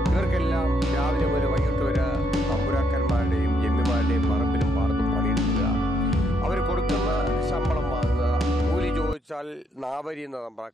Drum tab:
SD |----o-------o---|----o-------o---|----o-------o---|
FT |o-----o-o--o-o--|o-----o-o----o--|o-----o-o----o--|
BD |o-------o-o-----|o-------o-------|o-------o-o-----|